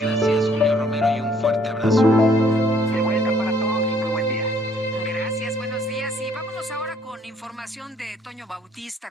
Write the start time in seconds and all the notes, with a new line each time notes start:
Already playing: A3 D4 A4 D5 F5
0.22 A4
0.61 D5
1.01 F5
1.44 D5
1.83 A2 C5
1.90 A3
1.97 C4
2.04 E4
2.12 A4
2.19 E5